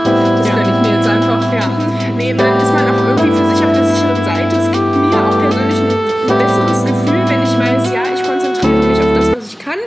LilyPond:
<<
  \new Staff \with { instrumentName = "Alto saxophone" } { \time 4/4 \key a \dorian \tempo 4 = 77 e'8 e'2 r8 g'4 | e'2 g'4 a'4 | g'8 r8 e'4 fis'4 a'4 | }
  \new Staff \with { instrumentName = "Tine electric piano" } { \time 4/4 \key a \dorian <a, g b c' e'>2. <a, g b c' e'>4 | <g, a b d' e'>2~ <g, a b d' e'>8 <g, a b d' a'>4 r8 | <a, g b c' e'>2 r4 <d, fis a c' e'>4 | }
  \new DrumStaff \with { instrumentName = "Drums" } \drummode { \time 4/4 hh16 hh16 hh16 hh16 hh16 hh16 hh16 hh16 hh16 hh16 hh16 hh16 hh16 hh16 hh16 hh16 | hh16 hh16 hh16 hh16 hh16 hh16 hh16 hh16 hh16 hh16 hh16 hh16 hh16 hh16 hh16 hh16 | hh16 hh16 hh16 hh16 hh16 hh16 hh16 hh16 hh16 hh16 hh16 hh16 hh16 hh16 hh16 hh16 | }
>>